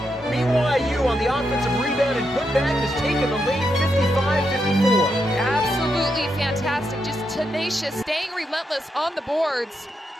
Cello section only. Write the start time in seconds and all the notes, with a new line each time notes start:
Already playing: A2
0.22 B2
0.77 C#3
1.32 B2
1.86 B2
2.41 C#3
2.96 D3
3.49 F#2
4.58 G2
5.11 A2
5.66 B2
6.22 G2
6.79 A2
7.36 A2
7.93 F#4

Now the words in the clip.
BYU on the offensive rebound and putback has taken the lead 55 54. Absolutely fantastic. Just tenacious, staying relentless on the boards.